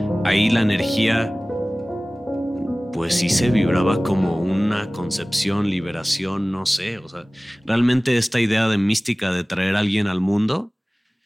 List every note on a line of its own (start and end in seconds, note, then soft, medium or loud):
0.00 3.39 C#2 soft
0.00 0.31 G#2 soft
0.00 2.29 D#5 medium
0.09 0.65 F3 soft
0.45 1.01 B3 soft
0.80 1.38 C#4 soft
1.13 1.73 F4 soft
1.49 2.12 B4 soft
1.88 2.53 F4 soft
2.27 2.94 C#4 soft
2.67 3.36 B3 soft
3.10 3.73 F3 soft
3.31 7.32 F#1 soft
3.40 7.41 C#2 soft
3.49 3.86 G#2 soft
3.49 7.50 F#3 soft
3.58 7.59 A#3 soft
3.68 7.69 C#4 soft
3.76 7.77 F#4 soft
3.84 7.85 A#4 soft